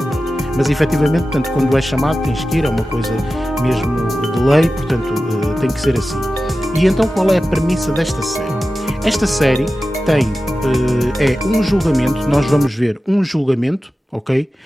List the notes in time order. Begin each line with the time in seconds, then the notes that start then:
Already playing: F3 C4 G4 G#4 G5
0.00 cabasa
0.12 F4, kick, cabasa
0.27 cabasa
0.39 F1 D#4, mid tom, cabasa
0.53 cabasa
0.65 F1 D#4, kick, cross-stick, cabasa
0.80 mid tom, cabasa
0.92 cabasa
1.06 G#4, cabasa
1.18 kick, mid tom, cabasa
1.32 D#4, cabasa
1.44 C5, cabasa
1.59 mid tom, cabasa
1.72 F1, kick, cabasa
1.86 cabasa
1.98 D#4, mid tom, cabasa
2.13 cabasa
2.24 D#4, kick, cabasa
2.39 mid tom, cabasa
2.52 F1, cabasa
2.65 G#4, cabasa
2.78 kick, cross-stick, mid tom, cabasa
2.91 D#4, cabasa
3.04 C5, cabasa
3.18 F1, mid tom, cabasa
3.31 D#4, kick, cabasa
3.45 cabasa
3.57 D#4, mid tom, cabasa
3.71 cabasa
3.83 D#4 G4, kick, cabasa
3.98 mid tom, cabasa
4.10 cabasa
4.24 G#4, cabasa
4.37 kick, mid tom, cabasa
4.51 D#4, cabasa
4.63 F1 C5, cabasa
4.77 mid tom, cabasa
4.90 G4, kick, cross-stick, cabasa
4.95 F4
5.04 cabasa
5.16 D#4, mid tom, cabasa
5.30 cabasa
5.42 D#4, kick, cabasa
5.57 mid tom, cabasa
5.69 A#1, cabasa
5.83 C2 G#4, cabasa
5.96 F1 G#3 D#4 G4, kick, open hi-hat, cabasa
6.03 D#4 F4
6.10 G4, mid tom, open hi-hat, cabasa
6.23 cabasa
6.36 A#4 C5, cabasa
6.49 G4, kick, mid tom, open hi-hat, cabasa
6.53 F4
6.63 D#4, open hi-hat, cabasa
6.75 F1 D#5, cabasa
6.90 mid tom, open hi-hat, cabasa
7.02 D#4, kick, cross-stick, open hi-hat, cabasa
7.17 open hi-hat, cabasa
7.28 D#4, mid tom, cabasa
7.43 F1, cabasa
7.55 D#4 F4, kick, open hi-hat, cabasa
7.70 mid tom, open hi-hat, cabasa
7.82 cabasa
7.96 C5, cabasa
8.08 G4, kick, mid tom, open hi-hat, cabasa
8.22 D#4, open hi-hat, cabasa
8.35 D#5, cabasa
8.49 mid tom, cabasa
8.61 kick, open hi-hat, cabasa
8.75 open hi-hat, cabasa
8.88 F1 D#4, mid tom, cabasa
9.02 open hi-hat, cabasa
9.14 F1 D#4 G#4, kick, cross-stick, open hi-hat, cabasa
9.29 mid tom, open hi-hat, cabasa
9.41 cabasa
9.55 C5, cabasa
9.68 kick, mid tom, open hi-hat, cabasa
9.82 D#4, open hi-hat, cabasa
9.95 D#5, cabasa
10.08 mid tom, cabasa
10.21 F1, kick, open hi-hat, cabasa
10.35 open hi-hat, cabasa
10.47 D#4, mid tom, cabasa
10.62 cabasa
10.74 D#4, kick, open hi-hat, cabasa
10.88 mid tom, open hi-hat, cabasa
11.01 F1, cabasa
11.15 C5, open hi-hat, cabasa
11.27 kick, cross-stick, mid tom, open hi-hat, cabasa
11.41 D#4, open hi-hat, cabasa
11.54 D#5, cabasa
11.68 F1, mid tom, cabasa
11.74 F4
11.79 D#4 F4, kick, open hi-hat, cabasa
11.95 open hi-hat, cabasa
12.07 D#4, mid tom, cabasa
12.21 cabasa
12.33 D#4 G4, kick, open hi-hat, cabasa
12.48 mid tom, open hi-hat, cabasa
12.60 G4, cabasa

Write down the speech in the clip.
Pronto. Mas efetivamente, portanto, quando és chamado, tens que ir, é uma coisa mesmo de lei, portanto, uh, tem que ser assim. E então, qual é a premissa desta série? Esta série tem. Uh, é um julgamento, nós vamos ver um julgamento ok?